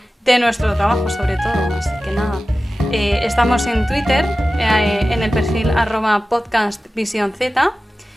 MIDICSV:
0, 0, Header, 1, 6, 480
1, 0, Start_track
1, 0, Key_signature, -6, "minor"
1, 0, Tempo, 315126
1, 906, Time_signature, 4, 2, 24, 8
1, 12268, End_track
2, 0, Start_track
2, 0, Title_t, "Clarinet"
2, 0, Program_c, 0, 71
2, 930, Note_on_c, 0, 75, 90
2, 1589, Note_off_c, 0, 75, 0
2, 1631, Note_on_c, 0, 78, 92
2, 2076, Note_off_c, 0, 78, 0
2, 2117, Note_on_c, 0, 80, 103
2, 2559, Note_off_c, 0, 80, 0
2, 2588, Note_on_c, 0, 78, 91
2, 2836, Note_on_c, 0, 77, 93
2, 2858, Note_off_c, 0, 78, 0
2, 3053, Note_off_c, 0, 77, 0
2, 3063, Note_on_c, 0, 73, 73
2, 3512, Note_off_c, 0, 73, 0
2, 4755, Note_on_c, 0, 77, 100
2, 5424, Note_off_c, 0, 77, 0
2, 5467, Note_on_c, 0, 78, 98
2, 5936, Note_on_c, 0, 80, 99
2, 5959, Note_off_c, 0, 78, 0
2, 6163, Note_off_c, 0, 80, 0
2, 6172, Note_on_c, 0, 77, 101
2, 6629, Note_off_c, 0, 77, 0
2, 6644, Note_on_c, 0, 77, 98
2, 6899, Note_on_c, 0, 78, 85
2, 6922, Note_off_c, 0, 77, 0
2, 8347, Note_off_c, 0, 78, 0
2, 8580, Note_on_c, 0, 75, 83
2, 8810, Note_off_c, 0, 75, 0
2, 12268, End_track
3, 0, Start_track
3, 0, Title_t, "Nylon-string guitar"
3, 0, Program_c, 1, 24
3, 1371, Note_on_c, 1, 63, 71
3, 1378, Note_on_c, 1, 66, 66
3, 1389, Note_on_c, 1, 70, 72
3, 1715, Note_off_c, 1, 63, 0
3, 1720, Note_off_c, 1, 66, 0
3, 1721, Note_off_c, 1, 70, 0
3, 2337, Note_on_c, 1, 63, 71
3, 2343, Note_on_c, 1, 66, 67
3, 2351, Note_on_c, 1, 70, 76
3, 2679, Note_off_c, 1, 63, 0
3, 2682, Note_off_c, 1, 66, 0
3, 2684, Note_off_c, 1, 70, 0
3, 3302, Note_on_c, 1, 61, 69
3, 3312, Note_on_c, 1, 65, 59
3, 3316, Note_on_c, 1, 68, 72
3, 3642, Note_off_c, 1, 61, 0
3, 3647, Note_off_c, 1, 65, 0
3, 3648, Note_off_c, 1, 68, 0
3, 4254, Note_on_c, 1, 61, 86
3, 4259, Note_on_c, 1, 65, 76
3, 4263, Note_on_c, 1, 68, 97
3, 4599, Note_off_c, 1, 61, 0
3, 4600, Note_off_c, 1, 65, 0
3, 4603, Note_off_c, 1, 68, 0
3, 5219, Note_on_c, 1, 61, 74
3, 5230, Note_on_c, 1, 68, 84
3, 5231, Note_on_c, 1, 65, 66
3, 5563, Note_off_c, 1, 61, 0
3, 5566, Note_off_c, 1, 65, 0
3, 5567, Note_off_c, 1, 68, 0
3, 6187, Note_on_c, 1, 61, 70
3, 6191, Note_on_c, 1, 65, 66
3, 6198, Note_on_c, 1, 68, 78
3, 6527, Note_off_c, 1, 61, 0
3, 6527, Note_off_c, 1, 65, 0
3, 6532, Note_off_c, 1, 68, 0
3, 7150, Note_on_c, 1, 63, 71
3, 7156, Note_on_c, 1, 66, 66
3, 7160, Note_on_c, 1, 70, 81
3, 7489, Note_off_c, 1, 63, 0
3, 7491, Note_off_c, 1, 66, 0
3, 7493, Note_off_c, 1, 70, 0
3, 8099, Note_on_c, 1, 63, 88
3, 8110, Note_on_c, 1, 66, 84
3, 8121, Note_on_c, 1, 68, 92
3, 8443, Note_off_c, 1, 63, 0
3, 8449, Note_off_c, 1, 66, 0
3, 8451, Note_off_c, 1, 68, 0
3, 8592, Note_on_c, 1, 63, 73
3, 8601, Note_on_c, 1, 66, 69
3, 8601, Note_on_c, 1, 70, 83
3, 8817, Note_off_c, 1, 70, 0
3, 8818, Note_off_c, 1, 63, 0
3, 8819, Note_off_c, 1, 66, 0
3, 12268, End_track
4, 0, Start_track
4, 0, Title_t, "Fingered electric bass"
4, 0, Program_c, 2, 33
4, 908, Note_on_c, 2, 39, 94
4, 1675, Note_off_c, 2, 39, 0
4, 1868, Note_on_c, 2, 34, 87
4, 2252, Note_off_c, 2, 34, 0
4, 2346, Note_on_c, 2, 39, 95
4, 2731, Note_off_c, 2, 39, 0
4, 2826, Note_on_c, 2, 37, 94
4, 3596, Note_off_c, 2, 37, 0
4, 3785, Note_on_c, 2, 32, 92
4, 4171, Note_off_c, 2, 32, 0
4, 4266, Note_on_c, 2, 37, 95
4, 4652, Note_off_c, 2, 37, 0
4, 4749, Note_on_c, 2, 37, 99
4, 5519, Note_off_c, 2, 37, 0
4, 5717, Note_on_c, 2, 32, 92
4, 6100, Note_off_c, 2, 32, 0
4, 6198, Note_on_c, 2, 37, 95
4, 6580, Note_off_c, 2, 37, 0
4, 6678, Note_on_c, 2, 39, 92
4, 7445, Note_off_c, 2, 39, 0
4, 7637, Note_on_c, 2, 34, 91
4, 8020, Note_off_c, 2, 34, 0
4, 8117, Note_on_c, 2, 39, 93
4, 8500, Note_off_c, 2, 39, 0
4, 8599, Note_on_c, 2, 39, 89
4, 8820, Note_off_c, 2, 39, 0
4, 12268, End_track
5, 0, Start_track
5, 0, Title_t, "Two-headed folk drums"
5, 905, Note_on_c, 9, 36, 82
5, 1058, Note_off_c, 9, 36, 0
5, 1386, Note_on_c, 9, 37, 78
5, 1539, Note_off_c, 9, 37, 0
5, 1865, Note_on_c, 9, 36, 75
5, 2017, Note_off_c, 9, 36, 0
5, 2343, Note_on_c, 9, 37, 77
5, 2495, Note_off_c, 9, 37, 0
5, 2825, Note_on_c, 9, 36, 75
5, 2977, Note_off_c, 9, 36, 0
5, 3306, Note_on_c, 9, 37, 72
5, 3458, Note_off_c, 9, 37, 0
5, 3785, Note_on_c, 9, 36, 80
5, 3937, Note_off_c, 9, 36, 0
5, 4265, Note_on_c, 9, 36, 67
5, 4267, Note_on_c, 9, 37, 75
5, 4418, Note_off_c, 9, 36, 0
5, 4419, Note_off_c, 9, 37, 0
5, 4747, Note_on_c, 9, 36, 84
5, 4899, Note_off_c, 9, 36, 0
5, 5236, Note_on_c, 9, 37, 79
5, 5388, Note_off_c, 9, 37, 0
5, 5711, Note_on_c, 9, 36, 80
5, 5863, Note_off_c, 9, 36, 0
5, 6191, Note_on_c, 9, 37, 74
5, 6343, Note_off_c, 9, 37, 0
5, 6675, Note_on_c, 9, 36, 75
5, 6828, Note_off_c, 9, 36, 0
5, 7154, Note_on_c, 9, 37, 81
5, 7306, Note_off_c, 9, 37, 0
5, 7635, Note_on_c, 9, 36, 77
5, 7788, Note_off_c, 9, 36, 0
5, 8114, Note_on_c, 9, 37, 77
5, 8115, Note_on_c, 9, 36, 67
5, 8266, Note_off_c, 9, 37, 0
5, 8267, Note_off_c, 9, 36, 0
5, 8355, Note_on_c, 9, 37, 72
5, 8507, Note_off_c, 9, 37, 0
5, 8595, Note_on_c, 9, 36, 92
5, 8747, Note_off_c, 9, 36, 0
5, 12268, End_track
6, 0, Start_track
6, 0, Title_t, "Drums"
6, 904, Note_on_c, 9, 74, 66
6, 907, Note_on_c, 9, 56, 99
6, 1056, Note_off_c, 9, 74, 0
6, 1059, Note_off_c, 9, 56, 0
6, 1386, Note_on_c, 9, 73, 69
6, 1387, Note_on_c, 9, 63, 78
6, 1538, Note_off_c, 9, 73, 0
6, 1540, Note_off_c, 9, 63, 0
6, 1629, Note_on_c, 9, 73, 64
6, 1781, Note_off_c, 9, 73, 0
6, 1865, Note_on_c, 9, 56, 80
6, 1867, Note_on_c, 9, 74, 64
6, 2017, Note_off_c, 9, 56, 0
6, 2019, Note_off_c, 9, 74, 0
6, 2347, Note_on_c, 9, 66, 67
6, 2347, Note_on_c, 9, 73, 67
6, 2351, Note_on_c, 9, 63, 74
6, 2499, Note_off_c, 9, 66, 0
6, 2500, Note_off_c, 9, 73, 0
6, 2503, Note_off_c, 9, 63, 0
6, 2587, Note_on_c, 9, 73, 68
6, 2739, Note_off_c, 9, 73, 0
6, 2826, Note_on_c, 9, 74, 68
6, 2834, Note_on_c, 9, 56, 96
6, 2978, Note_off_c, 9, 74, 0
6, 2986, Note_off_c, 9, 56, 0
6, 3304, Note_on_c, 9, 73, 73
6, 3311, Note_on_c, 9, 63, 84
6, 3456, Note_off_c, 9, 73, 0
6, 3464, Note_off_c, 9, 63, 0
6, 3544, Note_on_c, 9, 73, 71
6, 3697, Note_off_c, 9, 73, 0
6, 3779, Note_on_c, 9, 74, 65
6, 3787, Note_on_c, 9, 56, 78
6, 3932, Note_off_c, 9, 74, 0
6, 3939, Note_off_c, 9, 56, 0
6, 4263, Note_on_c, 9, 73, 74
6, 4270, Note_on_c, 9, 63, 79
6, 4270, Note_on_c, 9, 64, 82
6, 4416, Note_off_c, 9, 73, 0
6, 4422, Note_off_c, 9, 63, 0
6, 4422, Note_off_c, 9, 64, 0
6, 4504, Note_on_c, 9, 73, 63
6, 4656, Note_off_c, 9, 73, 0
6, 4746, Note_on_c, 9, 74, 69
6, 4747, Note_on_c, 9, 56, 98
6, 4899, Note_off_c, 9, 56, 0
6, 4899, Note_off_c, 9, 74, 0
6, 5229, Note_on_c, 9, 63, 79
6, 5230, Note_on_c, 9, 73, 69
6, 5381, Note_off_c, 9, 63, 0
6, 5383, Note_off_c, 9, 73, 0
6, 5470, Note_on_c, 9, 73, 66
6, 5623, Note_off_c, 9, 73, 0
6, 5714, Note_on_c, 9, 74, 69
6, 5715, Note_on_c, 9, 56, 80
6, 5866, Note_off_c, 9, 74, 0
6, 5867, Note_off_c, 9, 56, 0
6, 5955, Note_on_c, 9, 63, 64
6, 6108, Note_off_c, 9, 63, 0
6, 6195, Note_on_c, 9, 73, 72
6, 6196, Note_on_c, 9, 63, 84
6, 6199, Note_on_c, 9, 66, 69
6, 6347, Note_off_c, 9, 73, 0
6, 6348, Note_off_c, 9, 63, 0
6, 6352, Note_off_c, 9, 66, 0
6, 6441, Note_on_c, 9, 73, 66
6, 6593, Note_off_c, 9, 73, 0
6, 6677, Note_on_c, 9, 56, 100
6, 6677, Note_on_c, 9, 65, 90
6, 6680, Note_on_c, 9, 74, 66
6, 6830, Note_off_c, 9, 56, 0
6, 6830, Note_off_c, 9, 65, 0
6, 6832, Note_off_c, 9, 74, 0
6, 6915, Note_on_c, 9, 65, 96
6, 7067, Note_off_c, 9, 65, 0
6, 7148, Note_on_c, 9, 65, 89
6, 7159, Note_on_c, 9, 73, 66
6, 7160, Note_on_c, 9, 63, 88
6, 7301, Note_off_c, 9, 65, 0
6, 7311, Note_off_c, 9, 73, 0
6, 7312, Note_off_c, 9, 63, 0
6, 7401, Note_on_c, 9, 73, 67
6, 7403, Note_on_c, 9, 63, 81
6, 7554, Note_off_c, 9, 73, 0
6, 7555, Note_off_c, 9, 63, 0
6, 7639, Note_on_c, 9, 56, 77
6, 7639, Note_on_c, 9, 66, 70
6, 7639, Note_on_c, 9, 74, 65
6, 7644, Note_on_c, 9, 63, 70
6, 7791, Note_off_c, 9, 56, 0
6, 7791, Note_off_c, 9, 66, 0
6, 7792, Note_off_c, 9, 74, 0
6, 7797, Note_off_c, 9, 63, 0
6, 7878, Note_on_c, 9, 64, 66
6, 7879, Note_on_c, 9, 66, 68
6, 8030, Note_off_c, 9, 64, 0
6, 8031, Note_off_c, 9, 66, 0
6, 8112, Note_on_c, 9, 66, 92
6, 8118, Note_on_c, 9, 64, 98
6, 8122, Note_on_c, 9, 73, 69
6, 8265, Note_off_c, 9, 66, 0
6, 8270, Note_off_c, 9, 64, 0
6, 8275, Note_off_c, 9, 73, 0
6, 8357, Note_on_c, 9, 73, 63
6, 8358, Note_on_c, 9, 66, 82
6, 8360, Note_on_c, 9, 64, 81
6, 8510, Note_off_c, 9, 66, 0
6, 8510, Note_off_c, 9, 73, 0
6, 8512, Note_off_c, 9, 64, 0
6, 8589, Note_on_c, 9, 74, 92
6, 8596, Note_on_c, 9, 64, 97
6, 8601, Note_on_c, 9, 66, 97
6, 8741, Note_off_c, 9, 74, 0
6, 8749, Note_off_c, 9, 64, 0
6, 8753, Note_off_c, 9, 66, 0
6, 12268, End_track
0, 0, End_of_file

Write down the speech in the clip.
de nuestro trabajo, sobre todo. Así que nada. Eh, estamos en Twitter, eh, en el perfil arroba podcast Z